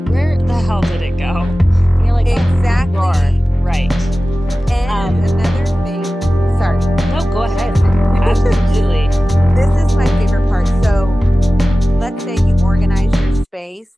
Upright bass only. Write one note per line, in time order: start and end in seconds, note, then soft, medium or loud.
0.06 1.57 F1 medium
1.60 2.36 F1 medium
2.37 2.77 F1 medium
2.75 3.10 F2 medium
3.14 5.03 F1 medium
5.06 5.80 F1 medium
6.22 7.72 F1 medium
7.75 9.26 F1 loud
9.29 11.18 F1 medium
11.21 11.95 F1 medium
12.37 13.45 F1 medium